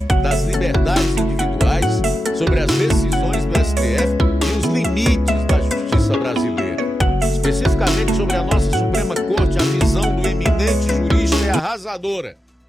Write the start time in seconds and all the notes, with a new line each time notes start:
Already playing: E5
0.10 F#1 F#3 F#5, kick, closed hi-hat
0.31 A3 E5, open hi-hat
0.53 C#4 A4, closed hi-hat
0.74 F#1 E4 F#4, kick
0.96 E4 F#4, snare, closed hi-hat
1.17 A3 E4, closed hi-hat
1.39 C#4 F#5, closed hi-hat
1.61 F#1 A3 E5, kick, closed hi-hat
1.82 A2 F#3 F#5, closed hi-hat
1.99 F#1
2.04 A3 E5, open hi-hat
2.25 C#4 A4, closed hi-hat
2.47 F#1 E4 F#4, kick
2.69 C#3 E4 F#4, snare, closed hi-hat
2.90 F#1 A3 E4, kick, closed hi-hat
3.12 C#4 F#5, closed hi-hat
3.33 A3 E5, closed hi-hat
3.55 C#2 G#3 E5, kick, closed hi-hat
3.77 B3 C#5, open hi-hat
3.98 C#4 B4, closed hi-hat
4.20 C#2 E4, kick
4.41 C#4 G#4, snare, closed hi-hat
4.63 E3 B3 E4, closed hi-hat
4.84 C#2 C#4 E5, closed hi-hat
5.06 C#2 B3 C#5, kick, closed hi-hat
5.28 G#3 E5, closed hi-hat
5.49 C#2 B3 C#5, kick, closed hi-hat
5.71 C#4 B4, closed hi-hat
5.92 G#2 E4, kick
6.14 C#4 G#4
6.36 B3 E4
6.57 C#4 E5
6.78 B3 C#5
7.00 F#1 F#3 F#5, kick, closed hi-hat
7.22 A3 E5, open hi-hat
7.44 C#4 A4, closed hi-hat
7.65 F#1 E4 F#4, kick
7.87 E4 F#4, snare, closed hi-hat
8.08 A3 E4, closed hi-hat
8.30 C#4 F#5, closed hi-hat
8.51 F#1 A3 E5, kick, closed hi-hat
8.73 A2 F#3 F#5, closed hi-hat
8.89 F#1
8.94 A3 E5, open hi-hat
9.16 C#4 A4, closed hi-hat
9.37 F#1 E4 F#4, kick
9.59 C#3 E4 F#4, snare, closed hi-hat
9.81 F#1 A3 E4, kick, closed hi-hat
10.02 C#4 F#5, closed hi-hat
10.24 A3 E5, closed hi-hat
10.45 C#2 G#3 E5, kick, closed hi-hat
10.67 B3 C#5, open hi-hat
10.89 C#4 B4, closed hi-hat
11.10 C#2 E4, kick
11.32 C#4 G#4, snare, closed hi-hat
11.54 E3 B3 E4, closed hi-hat